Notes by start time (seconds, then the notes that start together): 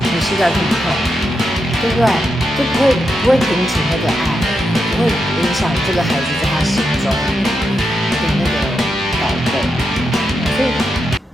0.03 E1 E2 B2 E3, snare, crash
0.21 G1 G2 D3 G3, kick, crash
0.38 crash
0.54 F#1 F#2 C#3 F#3, kick, crash
0.70 C2 C3 G3 C4, snare, crash
0.87 E1 E2 B2 E3, snare
1.05 E1 E2 B2 E3, kick, crash
1.22 E1 E2 B2, kick
1.38 F#1 F#2 C#3 F#3, snare, crash
1.56 E1 E2 B2, kick
1.73 G1 G2 D3 G3, kick, crash
1.90 E1 E2 B2, kick
2.06 E1 E2 B2 E3, snare, crash
2.24 E1 E2 B2, kick
2.41 D2 D3 A3 D4, kick, crash
2.73 G1 G2 D3 G3, snare, crash
2.91 E1 E2 B2, kick
3.08 F#1 F#2 C#3 F#3, kick, crash
3.24 E1 E2 B2, kick
3.40 B1 B2 F#3 B3, snare, crash
3.74 A1 A2 E3 A3, kick, crash
3.92 A1 A2 E3, kick
4.08 B1 B2 F#3 B3, snare, crash
4.25 A1 A2 E3, kick
4.42 C2 C3 G3 C4, kick, crash
4.59 A1 A2 E3, kick
4.74 A1 A2 E3 A3, snare, crash
4.92 A1 A2 E3, kick
5.08 G1 G2 D3 G3, kick, crash
5.42 C2 C3 G3 C4, snare, crash
5.59 A1 A2 E3, kick
5.75 B1 B2 F#3 B3, kick, crash
5.92 A1 A2 E3, kick
6.08 E2 E3 B3 E4, snare, crash
6.43 C2 C3 G3 C4, kick, crash
6.60 C2 C3 G3, kick
6.76 D2 D3 A3 D4, snare, crash
6.94 C2 C3 G3, kick
7.11 D2 D3 A3 D4, kick, crash
7.27 C2 C3 G3, kick
7.43 C2 C3 G3 C4, snare, crash
7.61 C2 C3 G3, kick
7.78 A1 A2 E3 A3, kick, crash
8.11 D2 D3 A3 D4, snare, crash
8.28 C2 C3 G3, kick
8.46 D2 D3 A3 D4, kick, crash
8.62 C2 C3 G3, kick
8.78 G2 G3 D4 G4, snare, crash
9.12 E1 E2 B2 E3, kick, crash
9.29 E1 E2 B2, kick
9.45 F#1 F#2 C#3 F#3, snare, crash
9.62 E1 E2 B2, kick
9.79 G1 G2 D3 G3, kick, crash
9.96 E1 E2 B2, kick
10.12 E1 E2 B2 E3, snare, crash
10.29 E1 E2 B2, kick
10.46 D2 D3 A3 D4, kick, crash
10.79 G1 G2 D3 G3, snare, crash
10.96 E1 E2 B2, kick
11.12 F#1 F#2 C#3 F#3, kick, crash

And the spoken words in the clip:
你膝盖痛不痛？嗯、对不对？就不会不会停止那个爱，不会影响这个孩子在他心中的那个宝贝。嗯，所以